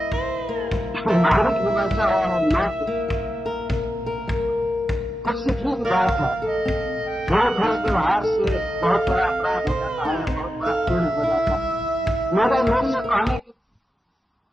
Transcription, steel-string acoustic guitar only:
0.00 0.48 A#3 medium
0.00 1.69 E4 medium
0.14 0.68 G2 medium
0.49 2.86 A#3 medium
0.73 1.27 G3 medium
1.08 1.35 A#4 medium
1.32 1.86 C3 medium
1.69 3.68 E4 soft
1.91 2.46 G3 medium
2.50 3.05 G2 medium
2.87 5.24 A#3 medium
3.08 3.64 G3 soft
3.46 3.67 A#4 medium
3.69 4.25 C3 medium
4.06 5.83 A#4 medium
4.27 4.83 G3 medium
4.90 5.45 G2 medium
5.25 6.08 A#3 medium
5.48 6.04 G3 medium
5.85 6.06 A#4 medium
6.07 6.63 F3 medium
6.42 8.22 A4 medium
6.65 7.22 C4 medium
7.27 7.83 C3 medium
7.63 8.44 D#4 soft
7.86 8.42 C4 medium
8.23 8.44 A4 medium
8.44 9.01 F3 medium
8.83 10.63 A4 medium
9.08 9.63 C4 medium
9.67 10.22 C3 medium
10.05 10.85 D#4 medium
10.27 10.82 C4 medium
10.66 10.86 A4 medium
10.88 11.43 C3 medium
11.23 13.24 E4 medium
11.46 12.02 G3 medium
12.06 12.62 G2 medium
12.45 13.40 A#3 soft
12.68 13.22 G3 medium
13.04 13.24 A#4 medium
13.27 13.40 C3 medium

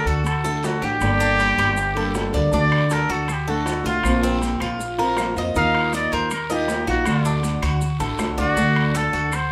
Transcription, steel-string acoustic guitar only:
0.00 0.23 D3 soft
0.00 0.23 A3 medium
0.00 0.23 D4 medium
0.00 0.23 F#4 medium
0.24 muted steel-string acoustic guitar stroke medium
0.44 0.63 A3 medium
0.44 0.63 D4 medium
0.44 0.62 F#4 medium
0.64 0.82 D3 soft
0.64 0.82 A3 soft
0.64 0.82 D4 soft
0.64 0.82 F#4 soft
0.83 1.02 A3 medium
0.83 1.01 D4 medium
0.83 1.01 F#4 medium
1.01 1.39 D3 medium
1.01 1.39 G3 medium
1.01 1.39 A#3 medium
1.01 1.39 D4 medium
1.01 1.40 A4 medium
1.40 1.76 G3 soft
1.40 1.76 A#3 soft
1.40 1.76 D4 soft
1.40 1.77 A4 soft
1.77 muted steel-string acoustic guitar stroke medium
1.95 2.13 G3 medium
1.95 2.14 A#3 medium
1.95 2.14 D4 medium
1.95 2.14 A4 medium
2.14 2.33 G3 soft
2.14 2.33 A#3 soft
2.14 2.32 D4 soft
2.14 2.32 A4 medium
2.33 2.52 G3 soft
2.33 2.52 A#3 medium
2.33 2.52 D4 medium
2.33 2.52 A4 medium
2.52 2.89 D3 medium
2.52 2.89 A3 medium
2.52 2.90 D4 medium
2.52 2.90 F#4 medium
2.90 3.27 D3 soft
2.90 3.28 A3 soft
2.90 3.28 D4 medium
2.90 3.28 F#4 medium
3.28 muted steel-string acoustic guitar stroke medium
3.47 3.65 A3 medium
3.47 3.66 D4 medium
3.47 3.66 F#4 medium
3.66 3.84 D3 soft
3.66 3.85 A3 soft
3.66 3.84 D4 medium
3.66 3.83 F#4 soft
3.84 4.04 A3 medium
3.84 4.04 D4 medium
3.84 4.03 F#4 medium
4.04 4.40 F3 medium
4.04 4.40 A#3 medium
4.04 4.42 C4 medium
4.04 4.42 F4 medium
4.41 4.78 F3 soft
4.41 4.79 A#3 soft
4.41 4.79 C4 soft
4.41 4.79 F4 medium
4.79 muted steel-string acoustic guitar stroke medium
4.98 5.17 A#3 medium
4.98 5.17 C4 medium
4.98 5.17 F4 medium
5.17 5.35 F3 soft
5.17 5.36 A#3 soft
5.17 5.36 C4 soft
5.17 5.35 F4 soft
5.36 5.54 A#3 soft
5.36 5.55 C4 medium
5.36 5.54 F4 medium
5.54 5.92 D#3 medium
5.54 5.92 A#3 medium
5.54 5.93 D#4 medium
5.54 5.93 F4 medium
5.54 5.93 A#4 medium
5.93 6.30 A#3 soft
5.93 6.30 D#4 medium
5.93 6.31 F4 medium
5.93 6.31 A#4 soft
6.31 muted steel-string acoustic guitar stroke medium
6.50 6.68 A#3 medium
6.50 6.69 D#4 medium
6.50 6.68 F4 medium
6.50 6.68 A#4 medium
6.69 6.87 A#3 soft
6.69 6.87 D#4 soft
6.69 6.87 F4 medium
6.69 6.86 A#4 medium
6.88 7.05 A#3 medium
6.88 7.06 D#4 medium
6.88 7.06 F4 medium
6.88 7.06 A#4 medium
7.06 7.41 D3 medium
7.06 7.42 A3 medium
7.06 7.42 D4 medium
7.06 7.43 F#4 medium
7.42 7.80 D3 medium
7.42 7.80 A3 medium
7.42 7.81 D4 medium
7.42 7.81 F#4 medium
7.81 muted steel-string acoustic guitar stroke medium
8.00 8.18 A3 medium
8.00 8.19 D4 medium
8.00 8.18 F#4 medium
8.19 8.37 D3 soft
8.19 8.38 A3 soft
8.19 8.37 D4 soft
8.19 8.36 F#4 medium
8.37 8.56 A3 medium
8.37 8.57 D4 medium
8.37 8.56 F#4 medium
8.57 8.93 D3 medium
8.57 8.94 A3 medium
8.57 8.95 D4 medium
8.57 8.95 F#4 medium
8.94 9.31 D3 soft
8.94 9.31 A3 soft
8.94 9.31 D4 medium
8.94 9.31 F#4 soft
9.32 muted steel-string acoustic guitar stroke medium

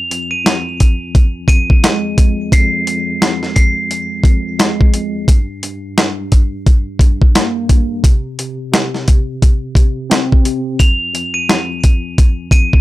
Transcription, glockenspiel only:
0.00 0.28 F7 loud
0.31 1.44 D#7 medium
1.48 2.48 D#7 medium
2.53 3.18 C7 medium
3.56 3.75 C7 medium
10.79 11.32 F7 loud
11.34 12.48 D#7 medium
12.52 12.81 D#7 medium

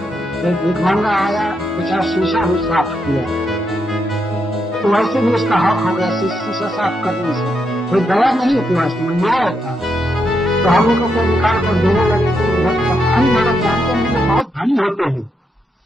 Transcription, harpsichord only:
0.00 0.21 G#3 soft
0.00 0.21 C#4 soft
0.00 0.21 E4 soft
0.12 0.30 C#2 soft
0.33 0.52 C#2 soft
0.33 0.63 G#3 soft
0.33 0.63 C#4 soft
0.33 0.63 E4 soft
0.54 0.72 C#2 soft
0.75 0.94 C#2 soft
0.75 0.90 G#3 soft
0.75 0.90 C#4 soft
0.75 0.91 E4 soft
0.96 1.15 E2 soft
1.17 1.36 E2 soft
1.17 1.47 G#3 soft
1.17 1.48 C#4 soft
1.17 1.48 E4 soft
1.39 1.57 E2 soft
1.59 1.78 E2 soft
1.59 1.89 G#3 soft
1.59 1.90 C#4 soft
1.59 1.90 E4 soft
1.80 1.99 E2 soft
2.01 2.20 E2 soft
2.01 2.16 G#3 soft
2.01 2.17 C#4 soft
2.01 2.17 E4 soft
2.22 2.41 E2 soft
2.43 2.62 E2 soft
2.43 2.73 G#3 soft
2.43 2.73 B3 soft
2.43 2.73 E4 soft
2.64 2.83 E2 soft
2.85 3.04 E2 soft
2.85 3.15 G#3 soft
2.85 3.16 B3 soft
2.85 3.16 E4 soft
3.06 3.25 E2 soft
3.27 3.46 E2 soft
3.27 3.42 G#3 soft
3.27 3.42 B3 soft
3.27 3.43 E4 soft
3.48 3.67 G#2 soft
3.69 3.88 G#2 soft
3.69 3.99 B3 soft
3.69 3.99 E4 soft
3.90 4.09 G#2 soft
4.10 4.29 G#2 soft
4.10 4.41 B3 soft
4.10 4.41 E4 soft
4.31 4.50 G#2 soft
4.52 4.71 G#2 soft
4.52 4.67 B3 soft
4.52 4.68 E4 soft
4.73 5.07 A2 soft
4.94 5.25 A3 soft
4.94 5.25 C#4 soft
4.94 5.25 E4 soft
5.15 5.49 A2 soft
5.36 5.66 A3 soft
5.36 5.67 C#4 soft
5.36 5.67 E4 soft
5.57 5.91 A2 soft
5.78 5.93 A3 soft
5.78 5.93 C#4 soft
5.78 5.93 E4 soft
5.99 6.33 A2 soft
6.20 6.50 A3 soft
6.20 6.50 C#4 soft
6.20 6.51 F#4 soft
6.40 6.75 A2 soft
6.61 6.92 A3 soft
6.61 6.92 C#4 soft
6.61 6.93 F#4 soft
6.83 7.17 A2 soft
7.04 7.19 A3 soft
7.04 7.19 C#4 soft
7.04 7.19 F#4 soft
7.25 7.59 B2 soft
7.45 7.76 A3 soft
7.45 7.76 B3 soft
7.45 7.76 F#4 soft
7.66 8.01 B2 soft
7.87 8.03 A3 soft
7.87 8.03 B3 soft
7.87 8.03 F#4 soft
8.09 8.44 C#3 soft
8.31 8.46 G#3 soft
8.31 8.46 E4 soft
8.52 8.88 B2 soft
8.75 9.06 E4 soft
8.75 9.06 F#4 soft
8.96 9.31 B2 soft
9.19 9.34 E4 soft
9.19 9.34 F#4 soft
9.40 9.74 B2 soft
9.62 9.77 D#4 soft
9.62 9.77 F#4 soft
9.78 10.21 G#3 medium
9.78 10.22 B3 medium
9.78 11.05 E4 medium
9.82 10.21 E2 medium
10.25 10.63 F#2 medium
10.67 11.05 D#2 medium
11.06 11.48 E2 medium
11.06 12.30 C#4 medium
11.06 12.31 F#4 medium
11.52 11.90 F#2 medium
11.93 12.32 E2 medium
12.33 12.74 D#2 medium
12.33 13.57 C4 medium
12.33 13.58 F#4 medium
12.78 13.16 E2 medium
13.20 13.58 F#2 medium
13.58 14.01 G#3 medium
13.58 14.02 B3 medium
13.58 14.40 E4 medium
13.63 14.01 E2 medium
14.05 14.40 C#2 medium

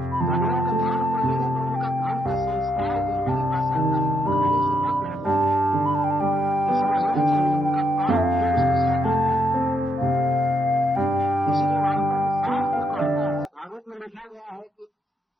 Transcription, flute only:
0.12 0.22 B5 medium
0.20 1.77 A5 medium
1.75 2.27 G5 medium
2.26 3.30 F5 medium
3.28 4.29 A5 medium
4.27 4.99 B5 medium
5.25 5.87 A5 medium
5.86 5.96 B5 medium
5.95 6.05 A5 medium
6.04 6.12 G5 medium
6.10 6.22 A5 medium
6.20 7.16 G5 medium
7.16 7.61 G5 medium
7.63 8.11 G5 medium
8.10 8.18 F5 medium
8.17 8.25 E5 medium
8.23 9.05 F5 loud
9.04 9.74 A5 medium
9.98 10.97 F5 medium
10.95 12.97 G5 medium
12.97 13.45 D5 medium

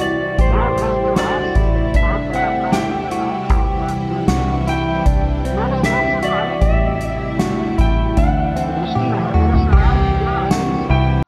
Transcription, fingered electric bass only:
0.00 0.35 C2 medium
0.38 1.51 A1 medium
1.56 3.50 A1 medium
3.50 4.24 C2 medium
4.28 5.02 C2 medium
5.06 6.58 C2 medium
6.61 7.75 A1 medium
7.79 8.16 A1 medium
8.17 8.92 D2 medium
9.73 10.86 C2 loud
10.90 11.23 C2 loud

